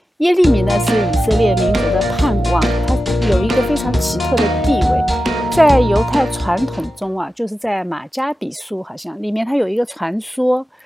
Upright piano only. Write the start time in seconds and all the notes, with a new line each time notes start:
0.45 F3 A#3 D4 A#4
0.88 F3 A#3 C4 F4
0.94 D4
1.30 F3 A#3 D4 A#4
1.74 F3 A#3 D4 C5
2.18 F3 A#3 C4 A4
2.24 D4
2.62 F3 A#3 D4 A#4
3.06 F3 A#3 D4 A#4
3.50 F3 A#3 C4 A#4
3.56 D4
3.93 F#3 A#3 D#4 A#4
4.38 F#3 A#3 D#4 A#4
4.82 F#3 A#3 D#4 A#4
5.25 F#3 A#3 D#4 A4
5.70 F3 A#3 D4 A#4
6.14 F3 A#3 D4 A#4
6.57 F3 A#3 D4 A#4
7.02 F3 A#3 D4 F#4
7.08 G4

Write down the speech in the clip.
耶利米呢是以色列民族的盼望，他有一个非常奇特的地位，在犹太传统中啊，就是在马加比书好像里面，它有一个传说。